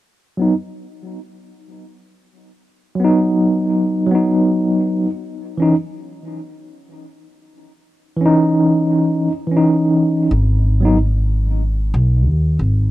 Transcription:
0.37 0.52 F#3 medium
0.37 0.53 B3 medium
0.42 0.54 D#4 medium
2.95 4.05 F#3 medium
3.00 4.08 B3 medium
3.04 4.10 D#4 medium
4.06 5.05 F#3 medium
4.11 5.07 B3 medium
4.15 5.09 D#4 medium
5.57 5.73 E3 medium
5.57 5.74 C#4 medium
5.62 5.75 D#4 medium
8.17 9.27 E3 medium
8.21 9.29 C#4 medium
8.26 9.32 D#4 loud
9.47 10.27 E3 medium
9.52 10.29 C#4 medium
9.57 10.31 D#4 medium
10.31 11.91 G#1 medium
10.80 10.95 F#3 medium
10.80 10.96 B3 medium
10.85 10.97 D#4 medium
11.94 12.27 B1 medium
12.27 12.56 D#2 medium
12.59 12.90 G#1 medium

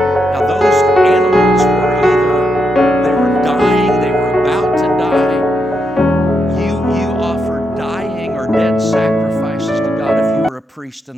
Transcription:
0.00 1.36 F#1 medium
0.00 1.37 F#2 medium
0.00 0.15 A4 loud
0.00 1.36 B4 loud
0.00 0.15 C#5 medium
0.00 0.16 F#5 medium
0.15 0.37 A4 medium
0.15 0.37 C#5 medium
0.15 0.37 F#5 medium
0.40 0.61 A4 medium
0.40 0.61 C#5 medium
0.40 0.61 F#5 medium
0.61 0.98 G#4 loud
0.61 0.85 A4 medium
0.61 0.85 C#5 medium
0.61 0.85 F#5 medium
0.87 1.08 A4 medium
0.87 1.09 C#5 medium
0.87 1.09 F#5 medium
0.96 1.33 F#4 loud
1.10 1.32 A4 medium
1.10 1.32 C#5 medium
1.10 1.32 F#5 medium
1.33 1.57 B1 medium
1.33 1.96 G#4 loud
1.58 1.79 A4 medium
1.58 1.79 D5 medium
1.58 1.79 F#5 medium
1.82 2.02 A4 medium
1.82 2.03 D5 medium
1.82 2.03 F#5 medium
1.98 2.04 G#4 medium
2.03 2.77 F#4 loud
2.03 2.26 A4 medium
2.03 2.26 D5 medium
2.03 2.27 F#5 medium
2.29 2.50 A4 medium
2.29 2.51 D5 medium
2.29 2.51 F#5 medium
2.54 2.76 A4 medium
2.54 2.77 D5 medium
2.54 2.76 F#5 medium
2.76 3.18 C#4 loud
2.76 3.02 A4 medium
2.76 3.02 D5 medium
2.76 3.02 F#5 medium
3.04 3.30 A4 medium
3.04 3.30 D5 medium
3.04 3.31 F#5 medium
3.17 3.60 B3 medium
3.34 3.58 A4 medium
3.34 3.59 D5 medium
3.34 3.59 F#5 medium
3.59 3.86 B1 medium
3.59 4.35 G#4 loud
3.88 4.09 A4 medium
3.88 4.10 D#5 medium
3.88 4.10 F#5 medium
4.13 4.34 A4 medium
4.13 4.34 D#5 medium
4.13 4.35 F#5 medium
4.33 4.72 F#4 medium
4.33 4.59 A4 medium
4.33 4.59 D#5 medium
4.33 4.59 F#5 medium
4.62 4.84 A4 medium
4.62 4.84 D#5 soft
4.62 4.85 F#5 medium
4.73 5.12 D#4 medium
4.88 5.11 A4 medium
4.88 5.11 D#5 medium
4.88 5.12 F#5 medium
5.12 5.95 C#4 medium
5.12 5.38 A4 medium
5.12 5.37 D#5 medium
5.12 5.38 F#5 medium
5.42 5.66 A4 soft
5.42 5.66 D#5 soft
5.42 5.67 F#5 medium
5.71 5.96 A4 soft
5.71 5.96 D#5 soft
5.71 5.96 F#5 medium
5.97 6.26 E1 medium
5.97 6.27 E2 medium
5.97 6.85 C#4 medium
6.26 6.53 G#4 soft
6.26 6.53 E5 medium
6.57 6.83 G#4 soft
6.57 6.83 E5 soft
6.83 8.12 B3 medium
6.83 7.12 G#4 soft
6.83 7.12 E5 soft
7.16 7.41 G#4 soft
7.16 7.41 E5 medium
7.43 7.68 G#4 soft
7.43 7.68 E5 medium
7.72 7.97 G#4 soft
7.72 7.97 E5 medium
8.00 8.24 G#4 soft
8.00 8.25 E5 soft
8.26 8.51 G#4 soft
8.26 8.52 E5 soft
8.49 10.48 A2 medium
8.53 8.92 A4 medium
8.53 8.91 C#5 medium
8.53 8.94 E5 medium
8.83 9.24 E3 soft
8.93 9.58 E4 medium
8.93 9.68 A4 medium
8.93 9.71 C#5 medium
9.08 9.50 A3 soft
9.35 9.75 C#4 soft
9.59 9.99 E4 soft
9.68 10.07 D5 medium
9.84 10.24 C#4 soft
10.06 10.48 A3 soft
10.06 10.43 A4 medium
10.06 10.43 C#5 medium
10.06 10.45 E5 medium
10.36 10.48 E3 soft
10.45 10.48 F#5 medium

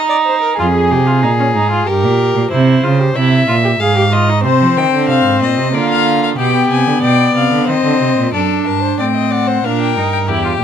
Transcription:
0.00 0.58 D#4 medium
0.10 0.16 D5 medium
0.26 0.41 C5 medium
0.42 0.57 A#4 medium
0.58 0.93 F2 medium
0.58 0.65 F4 medium
0.58 1.88 G#4 medium
0.75 0.93 G#4 medium
0.91 1.25 C3 medium
0.91 1.08 G4 medium
1.06 1.22 F4 medium
1.22 1.57 A#2 medium
1.22 1.29 D#4 medium
1.39 1.45 C#4 medium
1.55 1.87 G#2 medium
1.55 1.70 D#4 medium
1.71 1.86 F4 medium
1.87 2.05 G2 medium
1.87 2.50 G4 medium
1.87 2.51 A#4 medium
2.04 2.35 A#2 medium
2.35 2.42 A#2 medium
2.51 2.83 C3 medium
2.51 2.85 E4 medium
2.51 3.17 C5 medium
2.83 3.15 C#3 medium
2.83 3.01 F4 medium
2.99 3.15 G4 medium
3.16 3.48 C3 medium
3.16 3.47 E4 medium
3.16 3.82 E5 medium
3.48 3.80 A#2 medium
3.48 3.54 F4 medium
3.64 3.70 G4 medium
3.80 4.46 G#2 medium
3.80 3.95 G#4 medium
3.80 4.14 F5 medium
3.95 4.02 G4 medium
4.12 4.30 F4 medium
4.12 4.45 D#5 medium
4.28 4.43 D#4 medium
4.44 4.62 C3 medium
4.44 5.71 C4 medium
4.44 4.79 C5 medium
4.44 5.71 C5 medium
4.60 4.78 F3 medium
4.77 4.92 D#3 medium
4.77 5.08 G5 medium
4.93 5.10 D3 medium
5.09 5.24 C3 medium
5.09 5.41 F5 medium
5.25 5.43 G#2 medium
5.41 5.59 A#2 medium
5.41 5.76 D#5 medium
5.57 5.75 C3 medium
5.73 6.37 D3 medium
5.73 6.37 A#3 medium
5.73 6.37 F4 medium
5.73 5.90 D5 medium
5.90 6.22 F5 medium
6.23 6.29 F5 medium
6.38 6.70 B2 medium
6.38 7.69 B3 medium
6.38 7.02 G4 medium
6.38 6.70 G5 medium
6.70 6.86 C3 medium
6.70 7.02 G#5 medium
6.87 6.93 D3 medium
7.03 7.34 B2 medium
7.03 7.67 D5 medium
7.03 7.35 G5 medium
7.35 7.51 C3 medium
7.35 7.68 F5 medium
7.52 7.67 D3 medium
7.68 7.75 D#3 medium
7.68 8.33 C4 medium
7.68 8.33 C5 medium
7.68 8.33 D#5 medium
7.85 8.01 D3 medium
8.01 8.17 C3 medium
8.18 8.33 A#2 medium
8.34 8.64 F#2 medium
8.34 9.01 D4 medium
8.34 8.68 A4 medium
8.34 8.64 D5 medium
8.66 8.99 G2 medium
8.66 8.82 A#4 medium
8.66 8.99 A5 medium
8.83 8.98 C5 medium
8.99 9.63 A2 medium
8.99 9.64 C4 medium
8.99 9.05 D5 medium
8.99 9.33 G5 medium
9.15 9.33 D#5 medium
9.31 9.49 D5 medium
9.31 9.66 F#5 medium
9.48 9.66 C5 medium
9.64 9.98 A#2 medium
9.64 9.96 D4 medium
9.64 10.30 A#4 medium
9.64 9.80 F5 medium
9.81 10.12 G5 medium
9.96 10.30 G2 medium
9.96 10.28 D#4 medium
10.13 10.19 G5 medium
10.28 10.60 E2 medium
10.28 10.44 E4 medium
10.28 10.63 G4 medium
10.28 10.63 G5 medium
10.45 10.51 F4 medium

